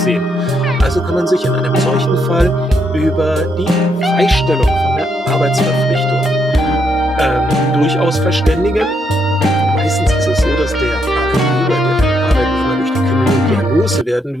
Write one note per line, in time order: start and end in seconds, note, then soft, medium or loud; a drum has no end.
0.00 0.44 F3 medium
0.00 2.67 G#3 medium
0.00 2.68 D#4 medium
0.00 2.68 F4 medium
0.00 2.67 G4 medium
0.00 0.77 D#5 medium
0.15 0.39 G4 medium
0.15 0.40 G#4 medium
0.15 0.40 D#5 medium
0.46 0.77 C3 medium
0.46 0.71 G4 medium
0.46 0.71 G#4 medium
0.46 0.72 D5 medium
0.46 closed hi-hat medium
0.79 1.10 F2 medium
0.79 1.03 G4 medium
0.79 1.04 G#4 medium
0.79 1.04 F5 medium
0.79 kick loud
0.79 snare soft
0.79 closed hi-hat medium
1.10 1.35 G4 medium
1.10 1.35 G#4 medium
1.10 1.36 D#5 medium
1.42 1.73 C3 medium
1.42 1.67 G4 medium
1.42 1.67 G#4 medium
1.42 1.68 D#5 medium
1.42 closed hi-hat medium
1.73 2.67 C3 medium
1.73 1.95 F3 medium
1.73 1.95 G#3 medium
1.73 1.94 D#4 medium
1.73 1.98 G4 medium
1.73 1.94 G4 medium
1.73 1.99 G#4 medium
1.73 1.99 F5 medium
1.73 closed hi-hat medium
1.78 snare medium
2.06 2.30 G4 medium
2.06 2.31 G#4 medium
2.06 2.31 A#4 medium
2.37 2.62 G4 medium
2.37 2.63 G#4 medium
2.37 2.63 D#5 medium
2.37 kick medium
2.37 closed hi-hat medium
2.69 3.63 F2 medium
2.69 3.03 G#3 medium
2.69 3.03 A3 medium
2.69 3.03 E4 medium
2.69 3.03 F#4 medium
2.69 2.94 G4 medium
2.69 2.94 G#4 medium
2.69 2.95 D#5 medium
2.69 kick loud
2.69 closed hi-hat medium
3.01 6.51 G3 medium
3.01 6.51 G#3 medium
3.01 6.51 D#4 medium
3.01 6.51 F4 medium
3.01 3.26 G4 medium
3.01 3.26 G#4 medium
3.01 3.27 D#5 medium
3.34 3.58 G4 medium
3.34 3.59 G#4 medium
3.34 3.59 C5 medium
3.34 closed hi-hat medium
3.66 4.27 F3 medium
3.66 3.87 F3 medium
3.66 3.87 G#3 medium
3.66 3.86 D#4 medium
3.66 3.90 G4 medium
3.66 3.86 G4 medium
3.66 3.91 G#4 medium
3.66 3.91 C5 medium
3.66 snare medium
3.66 closed hi-hat medium
3.98 4.22 G4 medium
3.98 4.22 G#4 soft
3.98 4.23 D#5 medium
4.03 4.32 G5 medium
4.29 4.60 C3 medium
4.29 4.54 G4 soft
4.29 4.54 G#4 soft
4.29 4.55 D#5 medium
4.29 kick medium
4.29 closed hi-hat medium
4.35 4.64 A#5 medium
4.62 4.93 F2 medium
4.62 4.86 G4 soft
4.62 4.86 G#4 soft
4.62 4.87 D#5 medium
4.62 kick loud
4.62 closed hi-hat medium
4.68 4.96 G5 medium
4.93 5.18 G4 medium
4.93 5.18 G#4 soft
4.93 5.18 D#5 medium
4.99 5.28 F5 medium
5.25 5.56 C3 medium
5.25 5.49 G4 medium
5.25 5.50 G#4 soft
5.25 5.50 D#5 medium
5.25 closed hi-hat soft
5.31 5.60 F5 medium
5.56 6.50 C3 medium
5.56 5.78 F3 soft
5.56 5.78 G#3 medium
5.56 5.78 D#4 medium
5.56 5.81 G4 medium
5.56 5.77 G4 medium
5.56 5.82 G#4 medium
5.56 5.82 D#5 medium
5.56 closed hi-hat medium
5.61 5.91 D#5 medium
5.61 snare loud
5.89 6.13 G4 medium
5.89 6.14 G#4 soft
5.89 6.14 C5 medium
5.95 6.24 F5 medium
6.21 6.45 G4 medium
6.21 6.46 G#4 soft
6.21 6.46 D#5 medium
6.21 closed hi-hat medium
6.26 6.55 D#5 medium
6.53 7.46 C2 medium
6.53 6.73 C3 medium
6.53 6.73 D#3 medium
6.53 6.73 A#3 medium
6.53 6.85 C#4 medium
6.53 6.74 D4 medium
6.53 6.85 D#4 medium
6.53 6.78 D#4 medium
6.53 6.85 E4 medium
6.53 6.78 A#4 medium
6.53 6.86 B4 medium
6.53 6.79 D5 medium
6.53 kick loud
6.53 closed hi-hat medium
6.58 8.44 G5 medium
6.84 10.35 A#3 medium
6.84 10.35 C4 medium
6.84 7.09 D#4 medium
6.84 10.35 D#4 medium
6.84 7.10 A#4 soft
6.84 10.35 A#4 medium
6.84 7.10 D5 medium
7.17 7.41 D#4 soft
7.17 7.42 A#4 soft
7.17 7.42 D5 medium
7.17 closed hi-hat medium
7.48 8.10 C3 medium
7.48 7.69 C3 medium
7.48 7.69 D#3 medium
7.48 7.69 A#3 medium
7.48 7.68 D4 medium
7.48 7.73 D#4 medium
7.48 7.73 A#4 medium
7.48 7.74 D5 medium
7.48 closed hi-hat medium
7.53 snare loud
7.80 8.05 D#4 medium
7.80 8.05 A#4 medium
7.80 8.06 F5 medium
8.13 8.44 G2 medium
8.13 8.38 D#4 medium
8.13 8.38 A#4 medium
8.13 8.38 D5 medium
8.13 closed hi-hat medium
8.45 8.76 C2 medium
8.45 8.69 D#4 medium
8.45 8.70 A#4 medium
8.45 8.70 F5 medium
8.45 kick loud
8.45 snare soft
8.45 closed hi-hat medium
8.78 9.02 D#4 soft
8.78 9.02 A#4 soft
8.78 9.02 C5 medium
8.78 9.42 A#5 loud
9.09 9.39 G2 medium
9.09 9.33 D#4 medium
9.09 9.34 A#4 soft
9.09 9.34 D5 medium
9.09 closed hi-hat medium
9.40 10.34 G2 medium
9.40 9.61 C3 soft
9.40 9.61 D#3 medium
9.40 9.61 A#3 medium
9.40 9.61 D4 medium
9.40 9.65 D#4 medium
9.40 9.65 A#4 soft
9.40 9.66 C5 medium
9.40 snare medium
9.40 closed hi-hat medium
9.45 9.75 G5 medium
9.73 9.98 D#4 soft
9.73 9.98 A#4 soft
9.73 9.98 C5 medium
9.78 10.07 F5 medium
10.05 10.29 D#4 medium
10.05 10.30 A#4 soft
10.05 10.30 D5 medium
10.05 kick medium
10.05 snare soft
10.05 closed hi-hat medium
10.10 10.39 D#5 medium
10.37 11.31 C2 medium
10.37 14.01 C4 medium
10.37 14.01 D#4 medium
10.37 10.62 D#4 medium
10.37 14.01 A#4 medium
10.37 10.62 A#4 medium
10.37 14.01 D5 medium
10.37 10.62 D5 medium
10.37 kick loud
10.37 closed hi-hat medium
10.43 10.71 C5 medium
10.70 10.94 D#4 medium
10.70 10.94 A#4 soft
10.70 10.95 D5 medium
10.75 11.04 A#4 medium
11.02 11.26 D#4 soft
11.02 11.26 A#4 soft
11.02 11.26 D5 medium
11.02 closed hi-hat medium
11.07 11.36 G4 medium
11.32 11.94 C3 medium
11.32 11.54 C3 medium
11.32 11.54 D#3 medium
11.32 11.53 A#3 medium
11.32 11.53 D4 medium
11.32 11.57 D#4 medium
11.32 11.58 A#4 soft
11.32 11.58 D#5 medium
11.32 closed hi-hat medium
11.37 11.68 F#4 medium
11.37 snare medium
11.65 11.90 D#4 medium
11.65 11.90 A#4 soft
11.65 11.90 D5 medium
11.70 11.99 F4 medium
11.97 12.28 G2 medium
11.97 12.22 D#4 medium
11.97 12.22 A#4 soft
11.97 12.23 D#5 medium
11.97 kick medium
11.97 closed hi-hat medium
12.03 12.32 D#4 medium
12.29 12.60 C2 medium
12.29 12.54 D#4 soft
12.29 12.54 A#4 soft
12.29 12.55 D5 medium
12.29 kick loud
12.29 closed hi-hat medium
12.34 13.57 C4 loud
12.62 12.86 D#4 soft
12.62 12.87 A#4 soft
12.62 12.87 F5 medium
12.93 13.24 G2 medium
12.93 13.18 D#4 soft
12.93 13.19 A#4 soft
12.93 13.19 F5 medium
12.93 closed hi-hat medium
13.25 13.46 C3 medium
13.25 13.46 D#3 medium
13.25 13.46 A#3 medium
13.25 13.46 D4 medium
13.25 13.50 D#4 medium
13.25 13.51 A#4 medium
13.25 13.51 F5 medium
13.25 closed hi-hat medium
13.29 snare medium
13.58 13.82 D#4 medium
13.58 13.83 A#4 medium
13.58 13.83 D5 medium
13.90 14.01 D#4 medium
13.90 14.01 A#4 medium
13.90 14.01 D5 medium
13.90 closed hi-hat medium
13.94 snare soft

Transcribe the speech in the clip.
sehen. Also kann man sich in einem solchen Fall über die Freistellung von der Arbeitsverpflichtung ähm, durchaus verständigen. Meistens ist es so, dass der Arbeitgeber, der einen Arbeitnehmer durch die Kündigung ja loswerden